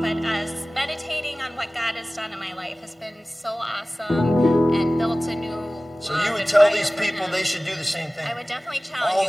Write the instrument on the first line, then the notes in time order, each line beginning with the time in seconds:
felt piano
Already playing: E2 G#3 B3 E4 E5 B5 E6
4.10 E2
4.18 B2
4.27 G#3
4.36 B3
4.43 E4
4.53 G#4